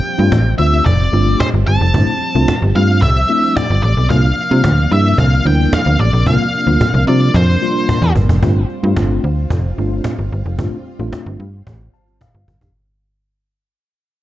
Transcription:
Already playing: F3 G3 C4 G5
0.05 cajon slap
0.18 G2 A3 C4 D4 F4, cajon slap
0.32 A1, cajon bass, cajon slap
0.46 cajon slap
0.58 D2 A3 C4 D4 F4 E5, cajon slap
0.73 cajon slap
0.86 F1 D5, cajon bass
1.00 cajon slap
1.12 G1 A3 C4 D4 F4, cajon slap
1.27 cajon slap
1.40 C5, cajon bass, cajon slap
1.54 G1, cajon slap
1.67 G1 A5
1.81 F1, cajon slap
1.94 G1 A3 C4 D4 E4, cajon bass
2.08 cajon slap
2.21 cajon slap
2.34 C2 A3 C4 D4 F4, cajon slap
2.48 cajon bass, cajon slap
2.62 G1, cajon slap
2.75 G2 A3 C4 D4 F4 F5, cajon slap
2.89 cajon slap
3.02 C2 E5, cajon bass
3.16 cajon slap
3.29 A3 C4 D4 E4, cajon slap
3.43 cajon slap
3.57 D5, cajon bass, cajon slap
3.70 G1, cajon slap
3.83 A1 D5
3.97 B1, cajon slap
4.09 C2 C3 F3 G3 A#3 D4 F4 F5, cajon bass
4.24 cajon slap
4.37 cajon slap
4.51 C3 G3 A#3 D4 F4, cajon slap
4.64 D2, cajon bass, cajon slap
4.78 cajon slap
4.91 G2 G3 A#3 D4 E4 E5, cajon slap
5.05 cajon slap
5.18 C2 F5, cajon bass
5.32 cajon slap
5.45 D2 G3 A#3 D4 E4 G5, cajon slap
5.59 cajon slap
5.73 F5, cajon bass, cajon slap
5.86 D2, cajon slap
6.00 A1 D5
6.13 A#1, cajon slap
6.26 C2 G3 A#3 D4 F4 F5, cajon bass
6.40 cajon slap
6.54 cajon slap
6.67 D2 G3 A#3 D4 F4, cajon slap
6.81 cajon bass, cajon slap
6.94 C2, cajon slap
7.07 C3 G3 A#3 D4 F4 D5, cajon slap
7.34 F2 C5, cajon bass
7.48 cajon slap
7.62 G3 A#3 D4 F4, cajon slap
7.75 cajon slap
7.89 cajon bass, cajon slap
8.02 E2, cajon slap
8.15 G1, cajon bass
8.29 F1, cajon bass
8.42 G1 G3 A3 C4 D4 F4, cajon bass
8.56 cajon slap
8.70 cajon slap
8.83 G2 A3 C4 D4 F4, cajon slap
8.96 G1, cajon bass, cajon slap
9.10 cajon slap
9.24 D2, cajon slap
9.38 cajon slap
9.50 F1, cajon bass
9.64 cajon slap
9.78 G1 A3 C4 D4 F4, cajon slap
9.91 cajon slap
10.04 cajon bass, cajon slap
10.18 G1, cajon slap
10.31 G1, cajon slap
10.45 F1, cajon slap
10.58 G1 A3 C4 D4 F4, cajon bass
10.72 cajon slap
10.86 cajon slap
10.99 A1 A3 C4 D4 F4, cajon slap
11.13 cajon bass, cajon slap
11.26 G1, cajon slap
11.40 G2, cajon slap
11.54 cajon slap
11.67 A1, cajon bass
11.80 cajon slap
11.94 A5, cajon slap
12.08 cajon slap
12.21 F5, cajon bass, cajon slap
12.34 G1, cajon slap
12.48 G1, cajon bass
12.61 F1 D4 G4, cajon bass

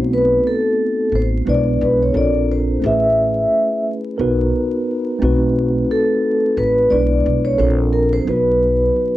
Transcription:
Already playing: B1 A3 B3 C4 D#4 F#4 C5
0.13 B4
0.47 A4
1.12 A1 C5
1.45 B1 G#3 B3 D4 E4 B4 D5
1.81 B1 B4
2.03 C#5
2.13 A#1 C4 D4 F4 A4 A#4 D5
2.52 C5
2.80 A1 A3 C#4 E4
2.85 G#4 B4 E5
4.18 B1 B3 D#4 F#4 A#4 B4
5.18 B1 A3 C4 D#4
5.23 F#4 B4
5.91 A4
6.57 A1 B4
6.90 B1 G#3 B3 D4 E4 B4 D5
7.26 B1
7.45 C#5
7.58 A#1 C4 D4 F4 A4 A#4 C5
7.93 A#4
8.13 C5
8.24 B1 F#3 B3 D#4 B4
8.29 F#4 B4

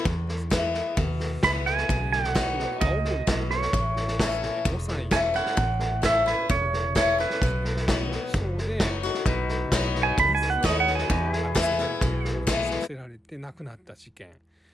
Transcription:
0.05 E2, kick, snare
0.29 snare
0.50 E3 G#3 B3 E4, kick, snare, hi-hat pedal
0.74 snare
0.97 D#2 B2, kick, snare
1.20 snare
1.43 C#2 E3 G#3 B3 E4 B5, kick, snare, hi-hat pedal
1.66 G#5, snare
1.77 snare
1.89 B1 B2, kick, snare
2.13 F#5, snare
2.24 snare
2.35 F#3 B3 D#4 F#4, kick, snare, hi-hat pedal
2.59 snare
2.81 C#2 F#2 D#5, kick, snare
3.05 snare
3.27 B1 B2, kick, snare, hi-hat pedal
3.50 C#5, snare
3.62 snare
3.73 A1 A2, kick, snare
3.96 snare
4.08 snare
4.19 E3 A3 C#4 E4, kick, snare, hi-hat pedal
4.43 snare
4.65 E1 E2, kick, snare
4.88 snare
5.11 E3 A3 C#4 E4 G#5, kick, snare, hi-hat pedal
5.34 C#4 E4 F#5, snare
5.46 snare
5.57 A1 A2, kick, snare
5.80 snare
6.02 E3 A3 C#4 E4 E5, kick, snare, hi-hat pedal
6.26 C#4 E4 B4, snare
6.49 E1 E2 C#5, kick, snare
6.73 snare
6.95 E3 A3 C#4 E4 C#5, kick, snare, hi-hat pedal
7.18 C#4 E4 B4, snare
7.30 snare
7.41 B1 B2, kick, snare
7.65 snare
7.77 snare
7.88 F#3 B3 D#4 F#4, kick, snare, hi-hat pedal
8.12 snare
8.34 F#1 F#2, kick, snare
8.58 snare
8.80 F#3 B3 D#4 F#4, kick, snare, hi-hat pedal
9.03 D#4 F#4, snare
9.14 snare
9.26 B1 B2 D#4 F#4 B4, kick, snare
9.49 snare
9.71 B1 F#3 B3 D#4 F#4, kick, snare, hi-hat pedal
9.95 snare
10.03 G#5
10.18 C#2 F#2 B5, kick, snare
10.35 G#5
10.42 snare
10.50 F#5
10.63 D#2 F#3 B3 D#4 F#4 D#5, kick, snare, hi-hat pedal
10.80 F#5
10.87 snare
10.95 G#5, snare
11.10 E2 D#4 F#4 B4, kick, snare
11.31 E4, snare
11.36 G#4
11.55 E3 G#3 B3 E4, kick, snare, hi-hat pedal
11.79 B3 E4, snare
12.01 B1 B2, kick, snare
12.25 snare
12.47 E3 G#3 B3 E4, kick, snare, hi-hat pedal
12.71 snare
12.82 snare

